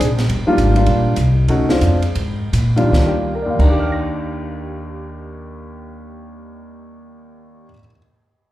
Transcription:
0.00 upright bass A#1, kick, hi-hat pedal, ride
0.18 snare, ride
0.29 upright bass G1, kick, ride
0.47 grand piano G3 A#3 D4 F4, muted upright bass stroke
0.58 upright bass G#1, kick, hi-hat pedal, ride
0.76 grand piano G3 A#3 D4 F4, ride
0.86 upright bass A#1, kick, ride
1.16 upright bass C2, kick, hi-hat pedal, ride
1.48 upright bass D2, grand piano A3 C#4 D#4 F#4, kick, ride
1.69 grand piano G#3 C4 D4 F4, snare
1.81 upright bass F2, kick, hi-hat pedal, ride
2.02 ride
2.15 upright bass G#2, kick, ride
2.53 upright bass A#2, kick, hi-hat pedal, ride
2.76 grand piano D#2 G3 A#3 D4 F4, ride
2.81 grand piano D#2
2.89 upright bass D#2, grand piano D#3, kick
2.93 snare
2.98 grand piano D4
3.06 grand piano G4
3.35 grand piano A#4
3.42 grand piano D#2 D5
3.50 grand piano F5
3.54 grand piano D#3
3.59 upright bass D#2, grand piano A#5, kick, crash
3.63 grand piano D4
3.69 grand piano G4 D6
3.80 grand piano F6
3.92 grand piano A#6

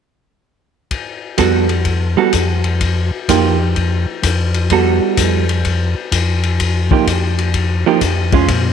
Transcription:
0.91 kick, ride
1.38 tonewheel organ F2, hollow-body jazz guitar G3 B3 F#4 A4, kick, hi-hat pedal, ride
1.69 ride
1.85 kick, ride
2.17 hollow-body jazz guitar G3 B3 F#4 A4
2.33 tonewheel organ F2, kick, hi-hat pedal, ride
2.64 ride
2.81 kick, ride
3.28 tonewheel organ F2, hollow-body jazz guitar F3 A#3 D#4 G4, kick, hi-hat pedal, ride
3.76 kick, ride
4.22 tonewheel organ F2, kick, hi-hat pedal, ride
4.54 ride
4.70 hollow-body jazz guitar G3 B3 F#4 A4, kick, ride
5.17 tonewheel organ F2, kick, hi-hat pedal, ride
5.49 ride
5.65 kick, ride
6.11 tonewheel organ F2, kick, hi-hat pedal, ride
6.43 ride
6.60 kick, ride
6.91 hollow-body jazz guitar F3 A#3 D#4 G4, kick
7.07 tonewheel organ F2, kick, hi-hat pedal, ride
7.38 ride
7.54 kick, ride
7.86 hollow-body jazz guitar F3 A#3 D#4 G4
8.01 tonewheel organ F2, kick, hi-hat pedal, ride
8.32 hollow-body jazz guitar G#3 C#4 F4, kick, ride
8.48 tonewheel organ A#2, kick, ride

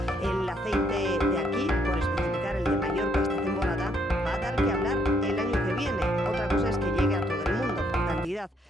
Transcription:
Already playing: kora A#2 C5
0.00 calabash click
0.08 upright bass F2, kora D5, calabash click
0.24 upright bass A#1, kora A#3, calabash thump
0.40 calabash click
0.48 calabash click
0.56 kora C5
0.73 upright bass G1, kora G2, calabash thump, calabash click
0.89 kora A4, calabash click
0.97 calabash click
1.05 kora C5
1.20 kora G2, upright bass G2, calabash thump, calabash click
1.37 kora E5
1.45 calabash click
1.53 kora D5
1.61 calabash click
1.69 upright bass A#1, kora A#2, calabash thump, calabash click
1.85 kora D5
1.94 calabash click
2.01 upright bass F2, kora C5
2.17 upright bass A#1, kora F3, calabash thump, calabash click
2.34 kora E5
2.51 upright bass A#1
2.65 upright bass G1, kora G2, calabash thump, calabash click
2.82 kora A4, calabash click
2.90 calabash click
2.98 kora C5
3.14 kora G2, upright bass G2, calabash thump, calabash click
3.30 kora E5
3.38 calabash click
3.47 kora D5
3.54 calabash click
3.62 upright bass A#1, kora A#2, calabash thump, calabash click
3.78 kora D5
3.87 calabash click
3.94 upright bass F2, kora C5
4.10 upright bass A#1, kora F3, calabash thump, calabash click
4.26 kora E5
4.34 calabash click
4.42 upright bass A#1, kora G5
4.58 upright bass G1, kora G2, calabash thump, calabash click
4.74 kora A4, calabash click
4.82 calabash click
4.90 kora C5
5.06 kora G2, upright bass G2, calabash thump, calabash click
5.22 kora E5
5.30 calabash click
5.38 kora D5
5.46 calabash click
5.53 upright bass A#1, kora A#2, calabash thump, calabash click
5.70 kora D5
5.78 calabash click
5.86 upright bass F2, kora C5
6.02 upright bass A#1, kora F3, calabash thump, calabash click
6.18 kora E5
6.26 calabash click
6.34 upright bass A#1, kora G5
6.50 upright bass G1, kora G2, calabash thump, calabash click
6.66 kora A4
6.74 calabash click
6.82 kora C5
6.98 kora G2, upright bass G2, calabash thump, calabash click
7.07 calabash click
7.13 kora E5, calabash click
7.22 calabash click
7.30 kora D5, calabash click
7.46 upright bass A#1, kora A#2, calabash thump, calabash click
7.62 kora D5, calabash click
7.69 calabash click
7.78 upright bass F2, kora C5
7.94 upright bass A#1, kora F3, calabash thump, calabash click
8.10 kora E5
8.18 calabash click

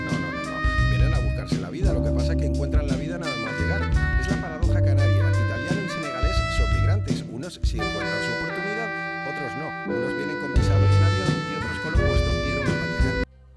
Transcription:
Already playing: tine electric piano D#3 C4 D#4 G4 D#5, muted trumpet C5
0.09 snare, closed hi-hat
0.33 muted trumpet D5
0.44 muted trumpet D#5, closed hi-hat
0.64 kick
0.78 fingered electric bass B1, kick, closed hi-hat
1.00 kick
1.13 fingered electric bass C2, kick, closed hi-hat
1.50 snare, closed hi-hat
1.80 tine electric piano D3 C4, kick
1.85 fingered electric bass D2, tine electric piano E4 F#4, closed hi-hat
1.89 tine electric piano D5
2.06 closed hi-hat
2.19 closed hi-hat
2.54 closed hi-hat
2.74 muted fingered electric bass stroke, kick
2.88 snare, closed hi-hat
3.23 muted trumpet D5, closed hi-hat
3.47 muted trumpet B4, snare
3.58 fingered electric bass E2, closed hi-hat
3.81 muted trumpet A4
3.92 fingered electric bass D2, muted trumpet F#4, kick, closed hi-hat
4.13 kick
4.28 snare, closed hi-hat
4.60 fingered electric bass G1, tine electric piano G3 D4, kick, closed hi-hat
4.64 tine electric piano E4 A4
4.69 tine electric piano D5
4.98 muted trumpet D5, closed hi-hat
5.21 muted trumpet B4
5.33 muted trumpet C5, closed hi-hat
5.56 muted fingered electric bass stroke
5.68 snare, closed hi-hat
5.89 muted trumpet D5
6.03 muted trumpet E5, closed hi-hat
6.23 kick
6.37 fingered electric bass A1, kick, closed hi-hat
6.58 kick
6.72 fingered electric bass G1, kick, closed hi-hat
7.08 snare, closed hi-hat
7.43 closed hi-hat
7.64 kick
7.74 tine electric piano E3 E4
7.79 tine electric piano G4 F#5, muted trumpet D5
7.83 tine electric piano D5
8.02 muted trumpet B4
8.50 muted trumpet G4
9.85 tine electric piano G3 D4 F4 A4, muted trumpet B4
9.90 tine electric piano B4
10.54 fingered electric bass G1, tine electric piano G3 D4, kick, crash, muted conga, low conga
10.58 tine electric piano F#4 A4, muted trumpet A4
10.63 tine electric piano B4
10.78 muted conga, high conga
10.92 closed hi-hat
11.14 muted fingered electric bass stroke
11.24 closed hi-hat, muted conga, high conga
11.28 snare
11.60 muted trumpet B4, open hi-hat, low conga
11.82 snare, closed hi-hat
11.95 fingered electric bass E1, tine electric piano E3 B3 F4 G#4, muted trumpet D5, kick, closed hi-hat, muted conga
11.99 tine electric piano D5
12.16 kick, muted conga
12.29 fingered electric bass G#1, kick, closed hi-hat
12.66 muted trumpet B4, snare, closed hi-hat, muted conga, high conga
12.88 muted conga
12.97 fingered electric bass A1, tine electric piano A2 A3, kick, closed hi-hat, low conga
13.01 tine electric piano C4 G4
13.06 tine electric piano B4

